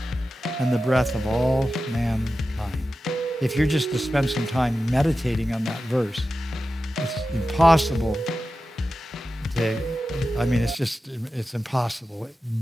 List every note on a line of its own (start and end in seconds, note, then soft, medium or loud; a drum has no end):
0.00 0.27 A#1 loud
0.13 kick medium
0.31 ride medium
0.43 0.66 F5 medium
0.43 snare loud
0.43 hi-hat pedal medium
0.43 ride medium
0.65 0.85 D#5 loud
0.87 1.07 C#5 medium
0.96 1.70 C2 medium
0.96 kick medium
0.96 ride medium
1.08 1.31 C5 medium
1.08 ride medium
1.30 1.53 A#4 medium
1.30 snare soft
1.52 1.82 G#4 medium
1.62 ride medium
1.74 snare loud
1.74 hi-hat pedal medium
1.74 ride medium
1.95 kick medium
2.06 2.36 C2 loud
2.27 ride medium
2.39 2.69 C#2 medium
2.39 kick loud
2.39 ride medium
2.74 2.91 C#2 medium
2.74 kick loud
2.93 ride medium
3.05 3.28 B4 loud
3.05 snare loud
3.05 hi-hat pedal medium
3.05 ride medium
3.28 3.50 A#4 medium
3.49 3.71 G#4 medium
3.57 3.68 B1 medium
3.57 kick medium
3.57 ride medium
3.70 3.93 F#4 medium
3.70 ride medium
3.90 3.95 G#1 medium
3.90 4.14 D#4 medium
3.90 snare soft
4.03 4.32 G#1 medium
4.14 4.44 G#4 medium
4.23 ride medium
4.35 snare loud
4.35 hi-hat pedal medium
4.35 ride medium
4.56 kick medium
4.88 4.99 A1 medium
4.88 ride medium
5.00 5.49 A#1 medium
5.00 kick loud
5.00 ride medium
5.35 kick medium
5.53 ride medium
5.66 snare medium
5.66 hi-hat pedal medium
5.66 ride medium
6.18 6.92 C2 medium
6.18 kick medium
6.18 ride medium
6.31 ride medium
6.53 snare soft
6.84 ride medium
6.96 7.19 D#5 loud
6.96 snare loud
6.96 hi-hat pedal medium
6.96 ride medium
7.17 7.41 C5 loud
7.17 kick medium
7.29 7.58 C2 loud
7.40 7.62 A#4 medium
7.49 ride medium
7.61 7.91 C#2 loud
7.61 7.84 G#4 medium
7.61 kick loud
7.61 ride medium
7.84 8.06 A#4 medium
7.95 8.13 C#2 loud
7.95 kick medium
8.05 8.35 B4 medium
8.14 ride medium
8.26 snare loud
8.26 hi-hat pedal medium
8.26 ride medium
8.78 8.90 B1 medium
8.78 kick medium
8.78 ride medium
8.91 ride medium
9.11 9.16 G#1 soft
9.11 snare soft
9.24 9.54 G#1 medium
9.45 kick medium
9.45 ride medium
9.56 9.67 C#5 medium
9.56 snare loud
9.56 hi-hat pedal medium
9.56 ride medium
9.77 10.01 B4 medium
9.77 kick medium
10.01 10.23 A#4 medium
10.09 10.21 A1 medium
10.09 snare soft
10.09 ride medium
10.22 10.71 A#1 loud
10.22 10.45 G#4 medium
10.22 kick loud
10.22 ride medium
10.22 maracas medium
10.42 10.66 C5 medium
10.42 maracas soft
10.56 kick medium
10.56 high conga soft
10.56 maracas soft
10.65 10.75 F5 loud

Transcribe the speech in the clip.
and the breath of all mankind. If you're just to spend some time meditating on that verse, it's impossible to, I mean, it's just, it's impossible,